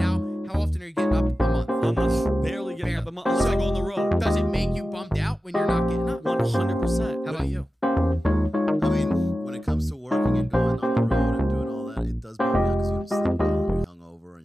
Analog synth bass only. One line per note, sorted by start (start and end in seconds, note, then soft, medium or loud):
0.00 0.19 F2 loud
0.54 0.76 D#2 medium
1.11 1.33 B1 medium
1.40 1.62 A#1 loud
1.83 1.94 A#2 loud
1.97 2.19 A#1 loud
2.26 2.48 C#2 loud
2.83 3.05 A#1 medium
3.40 3.84 F1 loud
4.11 4.22 F2 loud
4.26 4.48 D#2 loud
4.54 4.76 F1 loud
5.11 5.33 G#1 medium
5.68 6.12 A#1 medium
6.39 6.55 A#2 medium
6.54 6.76 G2 medium
6.82 7.04 A#1 loud
7.39 7.61 C#2 medium
7.96 8.19 E2 medium
8.25 8.47 D#2 loud
8.68 8.79 D#3 medium
8.82 9.04 D#2 loud
9.11 9.33 F2 medium
9.68 9.90 D#2 medium
10.25 10.47 B1 medium
10.53 10.76 A#1 loud
10.97 11.08 A#2 loud
11.11 11.33 A#1 loud
11.39 11.61 C#2 loud
11.97 12.19 A#1 medium
12.54 12.98 F1 loud
13.25 13.36 F2 loud
13.39 13.62 D#2 medium
13.68 13.84 F1 medium